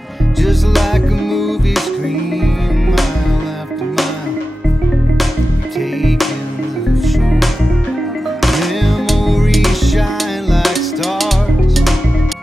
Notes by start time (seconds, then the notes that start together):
0.20 D#1 D#4
0.37 D#1 D#4
0.48 D#1 D#4
0.75 D#4, snare
0.93 A#1 F#4
1.03 D#1 C#4
1.20 D#4
1.31 D#4
1.48 D#4
1.59 D#1
1.76 D#4, snare
1.87 F#4
2.04 C#4
2.14 D#4
2.32 D#4
2.42 D#1 D#4
2.59 D#1
2.70 D#1 D#4
2.87 F#4
2.98 C#4, snare
3.15 A#1 D#4
3.25 D#1 D#4
3.43 D#4
3.70 D#4
3.81 F#4
3.98 C#4, snare
4.09 D#4
4.26 D#4
4.37 D#4
4.64 D#1 D#4
4.82 D#1 F4
4.92 D#1 C#4
5.09 D#4
5.20 D#4, snare
5.37 A#1 D#4
5.48 D#1
5.65 D#4
5.75 F4
5.93 C#4
6.03 D#1 D#4
6.20 D#4, snare
6.31 D#4
6.59 D#4
6.76 F4
6.86 D#1 C4
7.04 D#1 D#4
7.14 D#1 D#4
7.32 D#4
7.42 snare
7.59 A#1 D#4
7.70 D#1 F4
7.87 C4
7.98 D#4
8.15 D#4
8.26 D#5
8.43 A#1 D#4, snare
8.48 snare
8.53 D#4, snare
8.62 snare
8.71 D#4
8.81 G#1 D#4
8.98 C4
9.09 D#1 D#4, closed hi-hat
9.26 D#1 D#4
9.37 D#1
9.54 D#4, closed hi-hat
9.64 F#4, snare, closed hi-hat
9.82 A#1 C#4
9.92 D#1 D#4
10.09 D#4
10.20 D#4, closed hi-hat
10.48 D#1 D#4
10.65 F#4, snare, closed hi-hat
10.75 C#4, closed hi-hat
10.93 D#4
11.03 D#4, closed hi-hat
11.20 D#4, closed hi-hat
11.31 D#1, closed hi-hat
11.48 D#1 D#4
11.59 D#1 F#4
11.76 C#4, closed hi-hat
11.87 D#4, snare, closed hi-hat
12.04 A#1 D#4
12.14 D#1 D#4